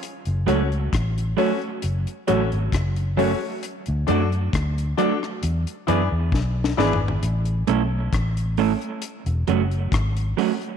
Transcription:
<<
  \new Staff \with { instrumentName = "Upright piano" } { \time 4/4 \key fis \minor \tempo 4 = 67 r8 <cis' fis' a' cis''>16 r8. <cis' fis' a' cis''>16 r8. <cis' fis' a' cis''>16 r8. <cis' fis' a' cis''>16 <a' cis''>16 | r8 <d' fis' a' d''>16 r8. <d' fis' a' d''>16 r8. <e' gis' b' d''>16 r8. <e' gis' b' d''>16 <b' d''>16 | \key a \major r1 | }
  \new Staff \with { instrumentName = "Clean electric guitar" } { \time 4/4 \key fis \minor r8 <fis a cis' fis'>8 r8 <fis a cis' fis'>8 r8 <fis a cis' fis'>8 r8 <fis a cis' fis'>8 | r8 <fis a d' fis'>8 r8 <fis a d' fis'>8 r8 <e b d' gis'>8 r8 <e b d' gis'>8 | \key a \major r8 <a cis' e' a'>8 r8 <a cis' e' a'>8 r8 <fis a cis' fis'>8 r8 <fis a cis' fis'>8 | }
  \new Staff \with { instrumentName = "Fingered electric bass" } { \clef bass \time 4/4 \key fis \minor r16 fis,,16 cis,8 a,,8 r8 fis,,16 r16 a,,16 gis,,16 fis,,8. r16 | r16 d,16 fis,8 d,8 r8 e,16 r16 fis,16 e,16 b,,8 gis,,8 | \key a \major a,,8 b,,8 a,,8. r8 e,,16 fis,,8 gis,,8 r8 | }
  \new DrumStaff \with { instrumentName = "Drums" } \drummode { \time 4/4 hh16 hh16 hh16 hh16 <hh bd ss>16 hh16 hho16 hh16 hh16 hh16 hh16 hh16 <hh bd ss>16 hh16 hho8 | hh16 hh16 hh16 hh16 <hh bd ss>16 hh16 hh16 ss16 hh16 hh16 hh8 \tuplet 3/2 { <bd sn>16 r16 sn16 sn16 tomfh16 tomfh16 } | hh16 hh16 hh8 <hh bd ss>16 hh16 hho16 hh16 hh16 hh16 hh16 hh16 <hh bd ss>16 hh16 hho16 hh16 | }
>>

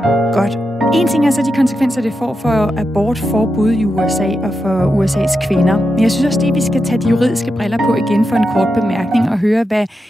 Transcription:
<<
  \new Staff \with { instrumentName = "Grand piano" } { \time 3/4 \key bes \minor \tempo 4 = 78 << { f''4 bes''4 r4 | r2 ges''4~ | ges''8 ees''8 des''4. r8 | r4 bes''8. ges''16 f''8. ges''16 | } \\ { <aes' des''>4 <des'' f''>4. r8 | r2 des''4~ | des''8 r8 f'4. r8 | r2. | } >> }
  \new Staff \with { instrumentName = "Grand piano" } { \clef bass \time 3/4 \key bes \minor bes,4 <aes bes des'>2 | ees,4 <ges des' ees'>4 <ges des' ees'>4 | des,4 <f aes des'>4 <f aes des'>4 | bes,4 <aes bes des'>4 <aes bes des'>4 | }
>>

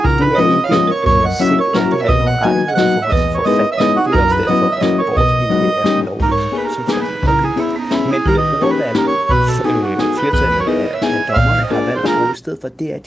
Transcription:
<<
  \new Staff \with { instrumentName = "Bandoneon" } { \time 3/4 \key b \major \tempo 4 = 175 ais'8 b'8 dis''8. eis''16 dis''8 cis''8 | cis''8 fis''8 e''8 cis''8 ais'8 cis''16 e''16 | dis''8 fis''8 gis''8. fis''16 fis''8. e''16 | dis''8. cis''16 dis''8. e''16 dis''8 fis'16 gis'16 |
ais'8 b'8 dis''8. e''16 dis''8 cis''8 | dis''2~ dis''8 r8 | \key e \lydian ais'16 cis''8. b'16 ais'8. gis'16 b'8. | ais'8 gis'8 e'8 dis'8 e'8 gis'8 |
ais'16 dis''8. cis''16 b'8. ais'16 cis''8. | b'8 a'8 gis'8 fis'8 gis'8 b'8 | b'8. cis''16 dis''8. e''16 gis''8. e''16 | eis''8. dis''16 d''8. bis'16 ais'8. r16 | }
  \new Staff \with { instrumentName = "Marimba" } { \time 3/4 \key b \major eis'8 gis'8 b'8. cis''16 b'8 ais'8 | ais'8 dis''8 cis''8 ais'8 fis'8 ais'16 cis''16 | b'8 dis''8 dis''8. dis''16 dis''8. cis''16 | b'8. ais'16 b'8. cis''16 b'8 dis'16 e'16 |
fis'8 gis'8 b'8. cis''16 ais'8 ais'8 | b'2~ b'8 r8 | \key e \lydian dis'16 ais'8. gis'16 g'8. dis'16 gis'8. | e'8 e'8 cis'8 b8 cis'8 e'8 |
g'16 b'8. ais'16 gis'8. g'16 ais'8. | fis'8 fis'8 dis'8 dis'8 dis'8 gis'8 | gis'8. ais'16 b'8. cis''16 e''8. cis''16 | d''8. bis'16 ais'8. gis'16 eis'8. r16 | }
  \new Staff \with { instrumentName = "Hollow-body jazz guitar" } { \time 3/4 \key b \major cis4 <eis gis b cis' eis'>8 r8 <eis gis b cis' eis'>8 r8 | fis,4 <fis ais cis' e' fis'>8 r8 <fis ais cis' e' fis'>8 r8 | b,4 <fis ais b dis' fis'>8 r8 <fis ais b dis' fis'>8 r8 | e,4 <gis b dis' e' gis'>8 r8 <gis b dis' e' gis'>8 r8 |
fis,4 <fis b cis' e' fis'>8 r8 <fis ais cis' e' fis'>8 r8 | b,4 <fis gis b dis' fis'>8 r8 <g ais cis' dis' g'>8 r8 | \key e \lydian gis,4 <ais b dis' gis'>8 r8 <ais b dis' gis'>8 r8 | cis4 <b cis' e' gis'>8 r8 <b cis' e' gis'>8 r8 |
dis4 <ais cis' dis' g'>8 r8 <ais cis' dis' g'>8 r8 | b,4 <b dis' fis' a'>8 r8 <b dis' fis' a'>8 r8 | e,4 <b dis' e' gis'>8 r8 <b dis' e' gis'>8 r8 | ais,4 <ais d' eis' gis'>8 r8 <ais d' eis' gis'>8 r8 | }
  \new DrumStaff \with { instrumentName = "Drums" } \drummode { \time 3/4 <hh bd>4 hh4 <hh sn>4 | <hh bd>4 hh4 <hh sn>4 | <hh bd>4 hh4 <hh sn>4 | <hh bd>4 hh4 <hh sn>4 |
<hh bd>4 hh4 <hh sn>4 | <hh bd>4 hh4 <hh sn>4 | <bd cymr>8 cymr8 cymr4 <cymr sn>4 | <bd cymr>8 cymr8 cymr4 <cymr sn>4 |
<bd cymr>8 cymr8 cymr4 <cymr sn>4 | <bd cymr>8 cymr8 cymr4 <cymr sn>4 | <bd cymr>8 cymr8 cymr4 <cymr sn>4 | <bd cymr>8 cymr8 cymr4 <cymr sn>4 | }
>>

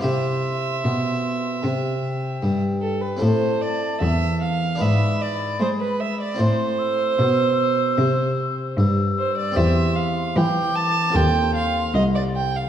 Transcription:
<<
  \new Staff \with { instrumentName = "Flute" } { \time 4/4 \key a \minor \tempo 4 = 76 c'''2 g''2 | a''4. r8 b''2 | c'''8 e'''2~ e'''8 e'''4 | \key f \major c'''4 d'''4 c'''4. r8 | }
  \new Staff \with { instrumentName = "Violin" } { \time 4/4 \key a \minor e''2.~ e''16 r16 a'16 b'16 | c''8 d''8 e''8 f''8 e''8 d''8 c''16 b'16 e''16 d''16 | c''2.~ c''16 r16 c''16 d''16 | \key f \major e''8 f''8 g''8 a''8 g''8 f''8 ees''16 d''16 g''16 f''16 | }
  \new Staff \with { instrumentName = "Harpsichord" } { \time 4/4 \key a \minor <c' e' g'>1 | <c' e' a'>2 <d' e' b'>2 | <c' e' c''>1 | \key f \major <c' g' c''>2 <c' f' a'>2 | }
  \new Staff \with { instrumentName = "Harpsichord" } { \clef bass \time 4/4 \key a \minor c4 b,4 c4 g,4 | a,4 e,4 gis,4 gis4 | a,4 b,4 c4 g,4 | \key f \major e,4 e4 ees,4 c,4 | }
  \new Staff \with { instrumentName = "Cello" } { \clef bass \time 4/4 \key a \minor c4 b,4 c4 g,4 | a,4 e,4 gis,4 gis4 | a,4 b,4 c4 g,4 | \key f \major e,4 e4 ees,4 c,4 | }
>>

